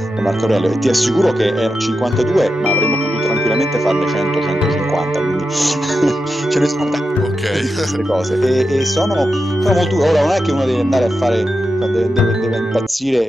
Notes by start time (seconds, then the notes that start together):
Already playing: A2
0.17 G4
0.34 E4
0.52 D4
0.70 C#4
0.87 F#4
1.04 E4
1.22 F#4
1.39 G4
1.57 E4
1.75 E4, frame drum
1.92 G4, frame drum
2.10 D3 F#4, frame drum
2.29 G4
2.47 F#4, frame drum
2.64 E4 D7
2.83 C#4
3.01 E4
3.19 F#4
3.36 G4, frame drum
3.55 A4
3.73 F#4
3.90 D4
4.08 F#4
4.26 D4, frame drum
4.44 F#4, frame drum
4.61 A4, frame drum
4.79 B4
4.97 A4
5.16 F#4
5.34 E4, frame drum
5.52 D4
5.70 C#4
5.89 F#4, frame drum
6.07 D4
6.24 E4, frame drum
6.43 F#4
6.61 D4
6.79 D4, frame drum
6.98 F#4
7.15 G2 G4, frame drum
7.34 A4
7.52 G4, frame drum
7.69 E4
7.87 D4
8.05 E4
8.24 F#4
8.42 G4, frame drum
8.60 A4
8.79 G4 G7
8.96 E4
9.15 F#4
9.32 D4, frame drum
9.50 F#4, frame drum
9.68 G4, frame drum
9.86 B4
10.04 A4, frame drum
10.21 G4
10.39 E4
10.57 D4
10.75 C#4
10.93 F#4, frame drum
11.11 E4
11.29 F#4
11.47 G4
11.64 F#4
11.82 F#4, frame drum
11.99 G4, frame drum
12.17 A2 G4, frame drum
12.34 A4
12.53 G4, frame drum
12.71 E4